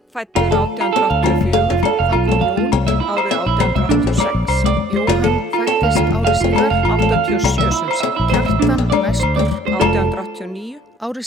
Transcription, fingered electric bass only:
0.37 F1
1.10 D2
1.41 F1
1.71 F1
2.00 F1
2.14 B1
2.73 C2
3.46 A#1
3.76 C2
3.89 A#1
4.04 A#1
4.35 A#1
4.48 C2
5.08 F1
5.82 D2
6.11 F1
6.41 F1
6.71 F1
6.85 A1
7.43 C2
8.19 A#1
8.49 A1
8.62 A#1
8.78 A#1
9.08 A#1
9.22 D2
9.81 F1

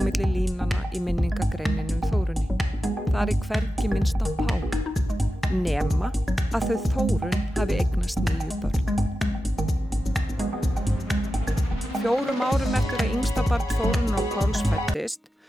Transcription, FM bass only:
0.00 G#1
0.14 G#1
0.37 F#1
0.61 G#1
1.08 F#1
1.18 G#1
1.42 G#1
1.89 G#1
2.03 G#1
2.36 G#1
2.50 G#1
2.73 G#1
3.07 G#1
3.31 G#1
3.78 G#1
3.91 G#1
4.15 F#1
4.39 G#1
4.62 B1
4.73 F#1
4.96 G#1
5.20 G#1
5.67 G#1
5.81 G#1
6.14 G#1
6.28 G#1
6.51 G#1
6.85 G#1
7.09 G#1
7.56 G#1
7.70 G#1
7.93 F#1
8.17 G#1
8.64 F#1
8.74 G#1
8.98 G#1
9.45 G#1
9.58 G#1
9.92 G#1
10.06 G#1
10.29 G#1
10.63 G#1
10.87 G#1
11.34 G#1
11.47 G#1
11.71 D#1
12.52 G#1
12.76 G#1
13.23 G#1
13.36 G#1
13.70 G#1
13.84 G#1
14.07 G#1
14.41 G#1
14.65 G#1

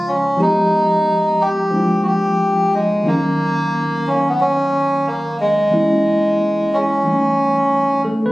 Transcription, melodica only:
0.08 C#4
0.41 D#4
1.41 G4
2.03 F#4
2.07 G4
2.74 G#3
3.07 A#3
4.07 C#4
4.29 B3
4.41 C#4
5.07 A#3
5.40 G#3
6.74 C#4

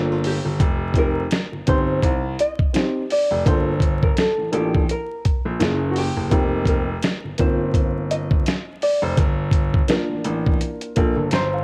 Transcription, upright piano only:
Already playing: A#3 D4 F4 A4
0.95 C4 D#4 G4 A#4
1.66 C4 D#4 G4 B4
1.75 C5
2.73 C4 D#4 G4 C5
3.45 A#3 D4 F4 A4
4.51 A#3 D4 F4 A4
5.59 A#3 C#4 E4 G#4
6.30 A#3 C4 D#4 G4
7.38 A#3 C4 D#4 F4
9.88 A#3 D4 F4 A#4
10.95 A#3 D4 F4 A4
11.32 A#5
11.54 F5

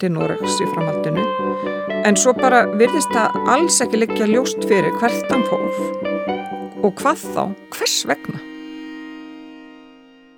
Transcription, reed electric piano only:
0.40 G3 D4 F#4 B4
0.65 G3 D4 F#4 A4
0.89 G3 D4 F#4 B4
1.13 G3 D4 F#4 A4
1.39 G3 D4 F#4 B4
1.63 G3 D4 F#4 B4
1.87 G3 D4 F#4 A4
2.12 G3 D4 F#4 D5
2.36 G3 D4 F#4 A4
2.61 G3 D4 F#4 B4
2.85 G3 D4 F#4 D5
3.10 G3 D4 F#4 A4
3.35 G3 D4 F#4 A4
3.59 G3 D4 F#4 B4
3.83 G3 D4 F#4 B4
4.08 G3 D4 F#4 B4
4.32 G3 D4 E4 B4
4.57 G3 D4 E4 B4
4.81 G3 D4 E4 B4
5.05 G3 D4 E4 B4
5.30 G3 D4 E4 B4
5.54 G3 D4 E4 D5
5.77 G3 D4 E4 B4
6.02 G3 D4 E4 B4
6.27 G3 D4 F#4 B4
6.51 G3 D4 F#4 B4
6.75 G3 D4 F#4 B4
7.00 G3 D4 F#4 A4
7.23 G3 D4 F#4 B4
7.49 G3 D4 F#4 D5
7.73 G3 D4 F#4 B4
7.97 G3 D4 F#4 B4

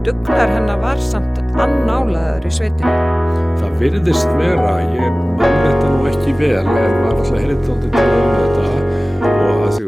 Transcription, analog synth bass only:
Already playing: A#1
0.31 B1
2.44 D#2
2.86 E2
3.72 D#2
4.56 E2
4.99 F2
5.42 F#1
7.11 F1
7.54 F1
7.96 F#1
9.24 G#1

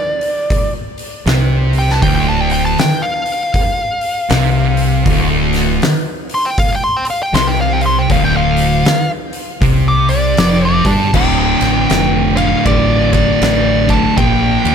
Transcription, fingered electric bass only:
1.26 C2
2.02 D1
4.30 C2
5.06 D1
7.33 C2
8.10 D1
9.61 C2
10.38 F1
10.85 G1
11.14 D1
11.61 A1
11.90 F1
12.66 A1
13.41 A1
14.18 A#1
14.65 D#2

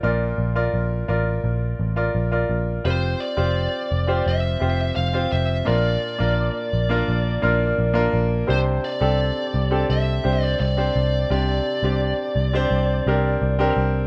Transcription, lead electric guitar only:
2.85 C5
3.20 D5
4.28 E5
4.96 F5
5.32 E5
5.68 D5
8.50 C5
8.85 D5
9.90 E5
10.44 D5
10.60 D5
11.31 D5

